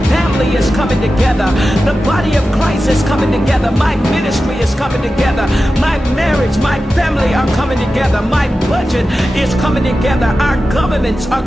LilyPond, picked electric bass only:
\new Staff \with { instrumentName = "Picked electric bass" } { \clef bass \time 4/4 \key c \lydian \tempo 4 = 105 c,16 c,16 c,16 r16 c,16 r16 g,,8 c,16 r16 c,8 g,,16 r16 g,,16 r16 | g,,16 g,,16 g,,16 r16 g,,16 r16 g,8 g,,16 r16 g,,8 g,16 r16 d,16 r16 | c,16 c,16 c,16 r16 c,16 r16 g,,8 c,16 r16 c,8 g,,16 r16 g,,16 r16 | a,,16 a,,16 a,,16 r16 a,,16 r16 a,8 a,,8 a,,8 a,,16 r16 a,,8 |
b,,2. r4 | }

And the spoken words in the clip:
family is coming together. The body of Christ is coming together. My ministry is coming together. My marriage, my family are coming together. My budget is coming together. Our governments are